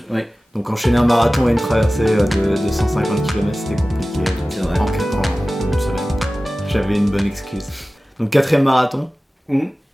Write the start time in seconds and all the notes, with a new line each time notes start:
0.84 E3 F#3 A3 D4 F#4 A4, kick, closed hi-hat
0.97 D2, clap, closed hi-hat
1.08 B4, open hi-hat
1.22 D2, closed hi-hat
1.34 kick, clap, closed hi-hat
1.46 D2, closed hi-hat
1.57 A4, open hi-hat
1.71 D2, closed hi-hat
1.83 kick, closed hi-hat
1.95 D2, closed hi-hat
2.06 F#4, open hi-hat
2.19 D2, kick, closed hi-hat
2.30 E4, kick, clap, closed hi-hat
2.44 D2, closed hi-hat
2.56 open hi-hat
2.68 D1, closed hi-hat
2.79 E4 F#4, kick, closed hi-hat
2.93 D2, closed hi-hat
3.03 A4, open hi-hat
3.17 D2, closed hi-hat
3.29 kick, clap, closed hi-hat
3.42 D2, closed hi-hat
3.54 open hi-hat
3.66 D2, closed hi-hat
3.78 kick, closed hi-hat
3.90 D2, kick, closed hi-hat
4.02 open hi-hat
4.15 D2, closed hi-hat
4.27 kick, clap, closed hi-hat
4.39 D2, closed hi-hat
4.51 open hi-hat
4.63 D1, closed hi-hat
4.74 D3 G3 B3 D4 G4 A4, kick, closed hi-hat
4.88 G1, clap, closed hi-hat
4.99 B4, open hi-hat
5.12 G1, closed hi-hat
5.24 kick, clap, closed hi-hat
5.37 G1, closed hi-hat
5.48 B3 D4 G4 A4 B4, open hi-hat
5.60 G1 A4, closed hi-hat
5.72 B4, kick, closed hi-hat
5.85 G1, closed hi-hat
5.97 B3 D4 G4 A4, open hi-hat
6.10 G1, kick, closed hi-hat
6.21 C#5, kick, clap, closed hi-hat
6.34 G1, closed hi-hat
6.45 D5, open hi-hat
6.59 G2, closed hi-hat
6.71 B3 D4 G4 A4, kick, closed hi-hat
6.83 G1, closed hi-hat
6.95 open hi-hat
7.07 G1, closed hi-hat
7.19 kick, clap, closed hi-hat
7.31 G1, closed hi-hat
7.44 B3 D4 G4 A4, open hi-hat
7.56 G1, closed hi-hat
7.68 kick, closed hi-hat
7.80 G1, kick, closed hi-hat
7.92 open hi-hat
8.05 G1, closed hi-hat
8.17 kick, clap, closed hi-hat
8.29 G1, closed hi-hat
8.41 open hi-hat
8.53 G2, closed hi-hat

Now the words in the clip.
me- ouais. Donc enchaîner un marathon et une traversée euh, de, de 150 km, c'était compliqué euh, en, une semaine. J'avais une bonne excuse. Donc quatrième marathon, Mhm.